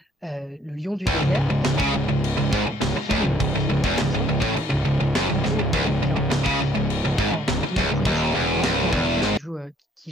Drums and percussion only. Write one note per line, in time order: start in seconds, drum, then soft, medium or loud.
1.07 kick loud
1.07 crash medium
1.65 snare loud
1.65 crash medium
1.80 kick loud
2.24 crash medium
2.53 kick loud
2.81 snare loud
2.81 crash medium
3.11 kick loud
3.40 kick medium
3.40 crash medium
3.84 kick loud
3.98 snare loud
3.98 crash medium
4.42 kick loud
4.57 crash medium
5.15 snare loud
5.15 crash medium
5.45 snare soft
5.73 kick loud
5.73 crash medium
6.31 snare loud
6.31 crash medium
6.46 kick loud
6.90 crash medium
7.18 kick loud
7.48 snare loud
7.48 crash medium
7.76 kick loud
7.76 snare soft
8.05 kick loud
8.05 crash medium
8.63 snare loud
8.63 crash medium
8.93 kick loud
9.22 snare medium